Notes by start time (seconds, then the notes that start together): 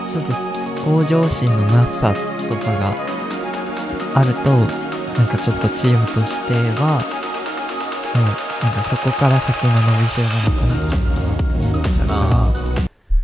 Already playing: C#3 F#3 A#3 C#4 F#4 A#4 C#5 D#5 D#6
0.08 open hi-hat
0.19 F#3 A#3 C#4 F#4, closed hi-hat
0.31 F#4 A#4 D#5 G#5 D#6, snare, closed hi-hat
0.43 G#5, closed hi-hat
0.54 F#3 A#3 C#4 F#4 G#5, open hi-hat
0.66 F#4 A#4 C#5 C#6, closed hi-hat
0.78 snare, closed hi-hat
0.89 F#3 A#3 C#4 F#4, closed hi-hat
1.01 F#4 A#4 C#5 D#5 C#6, open hi-hat
1.12 D#5, closed hi-hat
1.23 F3 G#3 C#4 F4 G#4 C#5 C#6, snare, closed hi-hat
1.35 closed hi-hat
1.47 F4 G#4 D#5 D#6, open hi-hat
1.58 F3 G#3 C#4 F4 D#5, closed hi-hat
1.70 snare, closed hi-hat
1.81 F4 G#4 D#5 D#6, closed hi-hat
1.93 open hi-hat
2.04 F3 G#3 C#4 F4 D#5, closed hi-hat
2.16 F4 G#4 D#5 D#6, snare, closed hi-hat
2.28 closed hi-hat
2.39 F3 G#3 C#4 F4, open hi-hat
2.51 F4 G#4 C#5 C#6, closed hi-hat
2.62 F5, snare, closed hi-hat
2.73 F3 G#3 C#4 F4, closed hi-hat
2.85 F4 G#4 B4 B5, open hi-hat
2.97 D#5, closed hi-hat
3.08 D#3 F#3 A#3 C#4 D#4 F#4 A#4 D#5 D#6, snare, closed hi-hat, riser, cabasa
3.20 closed hi-hat, cabasa
3.31 C#4 D#4 F#4 A#4 F5 F6, snare, open hi-hat
3.42 F#3 A#3 C#4 D#4 G#5, closed hi-hat, cabasa
3.55 G#5, snare, closed hi-hat, cabasa
3.66 C#4 D#4 F#4 A#4 F5 F6, closed hi-hat, cabasa
3.78 snare, open hi-hat
3.88 F#3 A#3 C#4 D#4, closed hi-hat, cabasa
4.00 F#3 A#3 C#4 D#4 F#4 A#4 D#5 D#6, snare, closed hi-hat, cabasa
4.12 closed hi-hat, cabasa
4.24 C#4 D#4 F#4 A#4 F5 F6, snare, open hi-hat
4.35 F#3 A#3 C#4 D#4 G#5, closed hi-hat, cabasa
4.47 G#5, snare, closed hi-hat, cabasa
4.58 C#4 D#4 F#4 A#4 F5 F6, closed hi-hat, cabasa
4.70 snare, open hi-hat
4.81 F#3 A#3 C#4 D#4, closed hi-hat, cabasa
4.92 F#3 A#3 C#4 D#4 F#4 A#4 D#5 D#6, snare, closed hi-hat, cabasa
5.05 closed hi-hat, cabasa
5.16 C#4 D#4 F#4 A#4 F5 F6, snare, open hi-hat
5.27 F#3 A#3 C#4 D#4 G#5, closed hi-hat, cabasa
5.39 G#5, snare, closed hi-hat, cabasa
5.51 C#4 D#4 F#4 A#4 F5 F6, closed hi-hat, cabasa
5.62 snare, open hi-hat
5.73 F#3 A#3 C#4 D#4, closed hi-hat, cabasa
5.85 F#3 A#3 C#4 D#4 F#4 A#4 D#5 D#6, snare, closed hi-hat, cabasa
5.97 closed hi-hat, cabasa
6.08 C#4 D#4 F#4 A#4 F5 F6, snare, open hi-hat
6.19 F#3 A#3 C#4 D#4 G#5, closed hi-hat, cabasa
6.31 G#5, snare, closed hi-hat, cabasa
6.43 C#4 D#4 F#4 A#4 F5 F6, closed hi-hat, cabasa
6.55 snare, open hi-hat
6.66 F#3 A#3 C#4 D#4, closed hi-hat, cabasa
6.77 C#3 F#3 A#3 C#4 D#4 F#4 A#4 C#5 D#5 D#6, snare, closed hi-hat, cabasa
6.89 snare, closed hi-hat, cabasa
7.01 C#4 D#4 F#4 A#4 F5 F6, snare, open hi-hat
7.12 F#3 A#3 C#4 D#4 G#5, snare, closed hi-hat, cabasa
7.23 F#3 A#3 C#4 D#4 F#4 A#4 D#5 D#6, snare, closed hi-hat, cabasa
7.35 snare, closed hi-hat, cabasa
7.47 C#4 D#4 F#4 A#4 F5 F6, snare, open hi-hat
7.58 F#3 A#3 C#4 D#4 G#5, snare, closed hi-hat, cabasa
7.69 F#3 A#3 C#4 D#4 F#4 A#4 D#5 D#6, snare, closed hi-hat, cabasa
7.81 snare, closed hi-hat, cabasa
7.93 C#4 D#4 F#4 A#4 F5 F6, snare, open hi-hat
8.04 F#3 A#3 C#4 D#4 G#5, snare, closed hi-hat, cabasa
8.15 F#3 A#3 C#4 D#4 F#4 A#4 D#5 D#6, snare, closed hi-hat, cabasa
8.28 snare, closed hi-hat, cabasa
8.39 C#4 D#4 F#4 A#4 F5 F6, snare, open hi-hat
8.50 F#3 A#3 C#4 D#4 G#5, snare, closed hi-hat, cabasa
8.62 F3 G#3 A#3 C#4 D#4 F4 A#4 D#5 G#5 D#6, snare, closed hi-hat, cabasa
8.68 snare
8.74 G#5, snare, closed hi-hat, cabasa
8.80 snare
8.85 F3 A#3 C#4 D#4 F4 A#4 D#5 G#5 D#6, snare, open hi-hat
8.91 snare
8.97 G#5, snare, cabasa
9.03 snare
9.08 F3 A#3 C#4 D#4 F4 A#4 D#5 G#5 D#6, snare, closed hi-hat, cabasa
9.14 snare
9.20 G#5, snare, closed hi-hat, cabasa
9.26 snare
9.31 F3 A#3 C#4 D#4 F4 A#4 D#5 G#5 D#6, snare, open hi-hat
9.37 snare
9.43 G#5, snare, closed hi-hat, cabasa
9.49 snare
9.54 F3 A#3 C#4 D#4 F4 A#4 D#5 G#5 D#6, snare, closed hi-hat, reverse cymbal, cabasa
9.60 snare
9.66 G#5, snare, closed hi-hat, cabasa
9.72 snare
9.77 F3 A#3 C#4 D#4 F4 A#4 D#5 G#5 D#6, snare, open hi-hat
9.83 snare
9.89 G#5, snare, closed hi-hat, cabasa
9.95 snare
10.01 snare
10.16 snare
10.32 snare
10.47 D#2 D#3 A#3 C#4 D#4 F#4 A#4 D#5 D#6, kick, closed hi-hat, crash, impact, cabasa
10.58 closed hi-hat, cabasa
10.70 D#2 C#4 D#4 F#4 A#4 F5 F6, open hi-hat
10.82 closed hi-hat, cabasa
10.93 kick, snare, closed hi-hat, cabasa
11.05 D#2 C#4 D#4 F#4 A#4 F5 F6, closed hi-hat, cabasa
11.16 open hi-hat
11.28 closed hi-hat, cabasa
11.39 D#2 C#4 D#4 F#4 A#4 F5 F6, kick, closed hi-hat, cabasa
11.51 closed hi-hat, cabasa
11.62 open hi-hat
11.74 D#2 C#4 D#4 F#4 A#4 D#5 D#6, closed hi-hat, cabasa
11.85 kick, snare, closed hi-hat, cabasa
11.97 closed hi-hat, cabasa
12.08 D#2 C#4 D#4 F#4 A#4 C#5 C#6, open hi-hat
12.20 closed hi-hat, cabasa
12.31 B1 D#3 F#3 B3 F#4 B4 D#5 D#6, kick, closed hi-hat, cabasa
12.43 closed hi-hat, cabasa
12.55 B1 F#4 B4 F#5 F#6, open hi-hat
12.66 closed hi-hat, cabasa
12.77 kick, snare, closed hi-hat, cabasa